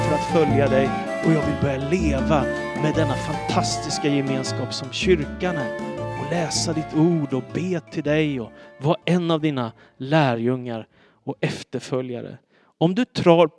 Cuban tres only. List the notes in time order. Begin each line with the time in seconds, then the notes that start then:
Already playing: D5
0.29 A4
0.67 C#4
0.85 C#4
1.23 E4
1.42 C#4
1.81 E4
2.18 D4
2.56 A4
2.94 D5
3.32 A4
3.70 C#4
3.89 C#4
4.28 E4
4.46 C#4
4.84 E4
5.22 D4
5.60 A4
5.97 D5
6.34 A4
6.72 C#4
6.93 C#4
7.30 E4
7.50 C#4
7.87 E4
8.26 D4
8.63 A4
9.02 D5
9.40 A4
9.77 C#4
9.97 C#4
10.34 E4
10.54 C#4
10.92 E4
11.30 C#4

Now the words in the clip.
för att följa dig och jag vill börja leva med denna fantastiska gemenskap som kyrkan är. Och läsa ditt ord och be till dig och vara en av dina lärjungar och efterföljare. Om du tar